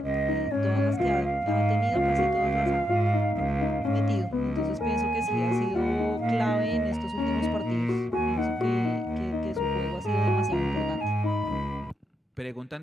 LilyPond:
<<
  \new Staff \with { instrumentName = "Flute" } { \time 5/4 \key ees \minor \tempo 4 = 126 ees''4 des''8.~ des''32 ges''32 f''8 f''2~ f''8~ | f''1 r4 | aes''2 ges''4 f''8 ees''4 bes''8~ | bes''4. r8 aes''8 ges''2 r8 |
bes''4 aes''4 bes''4 aes''8 ces'''4. | }
  \new Staff \with { instrumentName = "Grand piano" } { \time 5/4 \key ees \minor r8 ees'8 des'8 des'8 f'4 ees'4 f'8 ges'8~ | ges'8 f'8 f'8 ees'4 ees'8 des'4 ces'8 ees'8 | bes'4 aes'8 ges'8 f'8 ees'4 ees'4 r8 | des'8 ees'4 ges'8 ges'8 ees'8 ges'8 ees'4 ees'8 |
bes'4 aes'8 ges'8 f'8 ees'4 ees'4 r8 | }
  \new Staff \with { instrumentName = "Cello" } { \clef bass \time 5/4 \key ees \minor des,4 aes,4 des,4 aes,4 des,4 | des,4 aes,4 des,4 aes,4 des,4 | ees,4 bes,4 ees,4 bes,4 ees,4 | ees,4 bes,4 ees,4 bes,4 ees,4 |
des,4 aes,4 des,4 aes,4 des,4 | }
>>